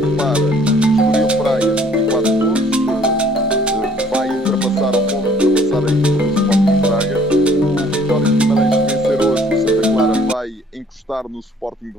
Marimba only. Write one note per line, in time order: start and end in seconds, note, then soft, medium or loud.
0.00 0.51 G4 medium
0.00 0.35 A4 medium
0.20 0.52 D3 medium
0.36 0.83 A4 medium
0.52 0.82 A3 medium
0.84 1.15 A3 medium
0.99 1.30 C5 medium
1.31 1.62 C5 medium
1.46 1.94 B4 medium
1.62 1.94 E4 medium
1.78 2.24 E5 medium
1.94 2.41 D5 medium
2.09 2.41 A4 medium
2.26 2.73 E5 medium
2.41 2.72 E4 medium
2.72 3.04 C4 medium
2.88 3.18 E5 medium
3.20 3.51 E5 medium
3.35 3.83 D5 medium
3.51 3.82 G4 medium
3.67 4.12 G5 medium
3.82 4.30 F#5 medium
3.98 4.30 C5 medium
4.13 4.61 G5 medium
4.29 4.61 G4 medium
4.61 4.93 G3 medium
4.76 5.07 B4 medium
5.08 5.40 B4 medium
5.23 5.54 A4 medium
5.40 5.56 D4 medium
5.55 6.03 A4 medium
5.71 6.19 G4 medium
5.88 6.19 D3 medium
6.04 6.51 A4 medium
6.20 6.51 A3 medium
6.51 6.83 G3 medium
6.67 6.97 B4 medium
6.99 7.30 B4 medium
7.15 7.45 A4 medium
7.30 7.46 D4 medium
7.46 7.92 A4 medium
7.77 8.09 D3 medium
7.94 8.41 A4 medium
8.09 8.40 A3 medium
8.41 8.73 A3 medium
8.57 8.88 C5 medium
8.89 9.20 C5 medium
9.05 9.52 B4 medium
9.20 9.52 E4 medium
9.36 9.82 E5 medium
9.51 9.99 D5 medium
9.68 9.99 A4 medium
9.83 10.30 E5 medium
9.98 10.30 E4 medium
10.30 10.33 C4 medium